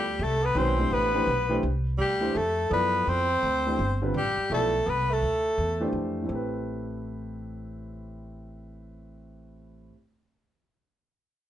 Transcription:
Already playing: D2 G3 G4
0.19 C2 A3
0.24 A4
0.43 B3 B4
0.55 B1 D#3 G#3 C4 C#4 F#4 B4 C5
0.77 E3 A3 D4 G4 C5
0.91 A1 B3 B4
1.14 E3 A3 D4 G4 C5
1.27 B1
1.49 E3 A3 D4 G4 C5
1.63 C2
1.98 D2 G3 G4
2.20 E3 A3 D4 G4 C5
2.34 F2 A3 A4
2.69 F#2 F3 B3 E4 A4 B4 D5
3.07 F2 C4 C5
3.43 D2
3.67 E3 A3 D4 G4 C5
3.79 G1
4.02 D3 G3 C4 F4 B4
4.14 A1 G3 G4
4.37 muted upright bass stroke
4.50 B1 F3 A3 B3 E4 A4 D5
4.86 C2 B3 B4
5.10 A3 A4
5.22 D2
5.58 E2
5.80 E3 A3 D4 G4 C5
5.93 F2
6.22 A2 A3
6.28 A1 C4 G4
6.35 B4

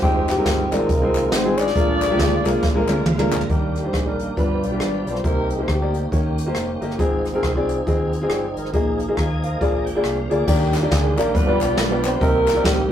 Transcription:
Already playing: G4
0.01 F1 D#3 F3 G3 G#3 C4 D#4 F4 G4 C5, kick, closed hi-hat
0.07 G#3
0.28 G3 C4 D#4 G4, snare, clap, closed hi-hat
0.36 G#3 C4 D#4 F4 A#4
0.45 G1, kick, snare, closed hi-hat
0.71 G#1 G#3 A#3 C4 D#4 F4 A#4 D5, clap, closed hi-hat
0.89 C2, kick, closed hi-hat
1.01 G#3 C4 D#4 F4 C5
1.15 clap, closed hi-hat
1.31 G#1 C4 C5, snare, closed hi-hat
1.44 G#3 C4 D#4 F4 G#4
1.57 D4 F4 G#4 D5, clap, closed hi-hat
1.68 snare
1.75 A#1 A#2 C#3 F3 G#3 A#3 D4 F4 A#4, kick, closed hi-hat
1.80 D3
2.01 clap, closed hi-hat
2.10 G#3 A#3 D4 F4 G4
2.19 D2, kick, snare, closed hi-hat
2.44 C2 G#3 A#3 D4 F4 A#4, clap, closed hi-hat
2.63 A#1, kick, snare
2.75 G#3 A#3 D4 F4 A#4
2.88 D2 D5, clap, high tom
3.06 D2 F5, mid tom
3.18 G#3 A#3 D4 F4 A#4, mid tom
3.32 A#5, clap, floor tom
3.41 floor tom
3.49 D#2 D#3 G3 A#3 D4 D#4 G4 A#4, kick, closed hi-hat
3.75 G3 G4, cross-stick, closed hi-hat
3.84 G3 D4 D#4 C5
3.93 A#1 G#3 G#4, kick, cross-stick, closed hi-hat
4.06 G3 D4 D#4 A#4
4.19 A#3 A#4, closed hi-hat
4.36 G1 G2 F3 G3 B3 D4 F4 G4 B4, kick, closed hi-hat
4.62 B1 D4 F4 B4 D5, closed hi-hat
4.71 G3 D4 F4 G4
4.80 G#1, cross-stick, closed hi-hat
5.06 B1 G3 C4 D4 F4 C5 D5, closed hi-hat
5.16 cross-stick
5.24 C2 C3 D3 A#3 C4 D#4 G4 A#4 C5, kick, closed hi-hat
5.29 D#4
5.50 G#3 G#4, closed hi-hat
5.59 A#3 D#4 G4 C5
5.68 D2 G3 A#3 D#4 G4, kick, cross-stick, closed hi-hat
5.81 A#3 D#4 G4 D5
5.94 closed hi-hat
6.11 D#2 D#3 A#3 C#4 D#4 F#4 G4 C#5, kick, closed hi-hat
6.17 G4
6.38 closed hi-hat
6.46 A#3 D#4 G4 C5
6.55 F1, cross-stick, closed hi-hat
6.81 G1 A#3 D#4 G4 D#5, closed hi-hat
6.91 cross-stick
6.98 G#1 G#2 F3 A#3 C4 D#4 F4 G#4 D#5, kick, closed hi-hat
7.04 C4
7.25 cross-stick, closed hi-hat
7.33 C4 F4 G#4 A#4
7.43 C2, kick, cross-stick, closed hi-hat
7.56 C4 F4 G#4 D5
7.69 closed hi-hat
7.87 D#2 C4 F4 G#4 D#5, kick, closed hi-hat
8.13 closed hi-hat
8.22 C4 F4 G#4 D#5
8.30 G1 D5 G5, cross-stick, closed hi-hat
8.56 G#1 A#4 D#5, closed hi-hat
8.65 cross-stick
8.73 A#1 A#2 F3 A#3 D#4 F4 G#4 D#5, kick, closed hi-hat
8.99 closed hi-hat
9.07 A#3 F4 G#4 D#5
9.17 D#2 D#5 F5 G#5 A#5, kick, cross-stick, closed hi-hat
9.43 A#4 C5 D#5 F5, closed hi-hat
9.59 A#1 A#2 F3 A#3 D4 F4 G#4 D5, kick, closed hi-hat
9.85 G#1 G5, closed hi-hat
9.95 A#3 F4 G#4 D5
10.03 C2 D4 G4 F5, cross-stick, closed hi-hat
10.30 D2 A#3 D4 F4 G#4 D5, closed hi-hat
10.47 D#2 D#3 G3 A#3 D4 D#4 G4 D5, kick, crash
10.73 G3 G4, snare, clap, closed hi-hat
10.81 A#3 D4 D#4 G4 D5
10.91 D2 G#3 G#4, kick, snare, closed hi-hat
11.17 A#1 A#3 D4 D#4 G4 A#4 D5, clap, closed hi-hat
11.33 G1 G2 F3 G3 B3 D4 F4 G4 B4, kick, closed hi-hat
11.47 B3 D4 F4 G4 D5
11.60 B1 D4 F4 B4 D5, clap, closed hi-hat
11.77 B1, snare, closed hi-hat
11.90 B3 D4 F4 G4 D5
12.04 C4 C5, clap, closed hi-hat
12.19 C2 C3 D#3 G3 A#3 C4 D#4 G4 A#4 D#5, kick, closed hi-hat
12.47 snare, clap, closed hi-hat
12.55 C4 D#4 G4 A#4 D5
12.64 A#1 G3 A#3 D#4 G4, kick, snare, closed hi-hat

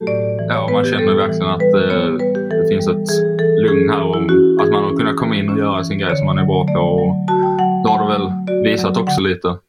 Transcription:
0.07 A2 D5
0.39 E3
0.54 C#5
0.68 B3 B4
0.84 G4
0.99 G3 A4
1.29 E3
1.60 G3 B4
1.90 B3 C#5
2.20 G3 B4
2.35 G4
2.51 E3 A4
2.79 G3
3.09 E3 G#4
3.39 E3 A4
3.68 C#4 G#4
3.98 E3
4.14 E4
4.29 C#4 F#4
4.59 E3 G#4
4.90 C#4
5.19 E3
5.49 C#4
5.80 E3
6.09 D3 C#5
6.38 F#3
6.68 A3 D5
6.98 F#3
7.28 F#4 A5
7.43 G5
7.58 F#3 F#5
7.87 A3 F#5
8.17 F#3
8.47 F#4 D5
8.79 F#3
9.07 D3 F#5

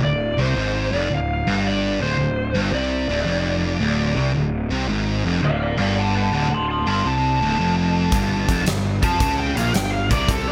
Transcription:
0.02 D1 D2 D5
0.38 C2 C3 C5
0.55 G#1 G#2
0.92 F1 F2 D5
1.11 D1 D2
1.15 F5
1.47 G1 G2
1.67 D5
2.01 D1 D2 C5
2.18 D1 D2
2.55 G1 G2
2.72 C2 C3 D5
3.08 D1 D2
3.26 F1 F2
3.80 D1 D2
4.16 C2 C3
4.34 D1 D2
4.71 C2 C3
4.88 G#1 G#2
5.25 F1 F2
5.42 D1 D2 D5 F5
5.62 D5 F5
5.77 G1 G2 D5 F5
5.98 F#5 A5
6.17 F#5 A5
6.32 D1 D2 F#5 A5
6.50 D1 D2 A5
6.54 C6
6.70 A5 C6
6.86 G1 G2 A5 C6
7.04 C2 C3 A5
7.41 D1 D2
7.59 F1 F2
8.12 G1 G2, kick, closed hi-hat
8.47 F1 F2, kick, closed hi-hat
8.66 G1 G2, snare, closed hi-hat
9.02 F2 F3 A5, kick, closed hi-hat
9.20 C#2 C#3, kick, closed hi-hat
9.39 G5
9.56 A#1 A#2 F5, closed hi-hat
9.74 G1 G2 G5, snare, closed hi-hat
9.94 F5
10.10 C2 C3 D5, kick, closed hi-hat
10.29 A4, kick, closed hi-hat
10.48 D5

